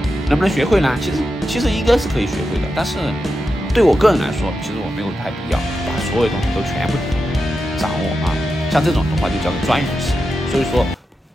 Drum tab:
CC |----------------|----------------|----------------|x-x-x-x-x-x-x-x-|
HH |o---o---o---o---|o---o---o---o---|o---o-----------|----------------|
SD |----o-------o---|----oo------o---|----oo----------|----o-------o---|
BD |o-o---o-------o-|o-o---o-------o-|o-o---o---------|o-------o-----o-|

CC |x-x-x-x-x-x-x-x-|x-x-x-x-x-x-x-x-|
HH |----------------|----------------|
SD |----o-------o---|----o-------o---|
BD |o-------o-----o-|o-------o-----o-|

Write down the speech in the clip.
能不能学会呢？其实其实应该是可以学会的。但是对我个人来说，其实我没有太必要把所有东西都全部掌握啊。像这种的话，就交给专业人士。所以说，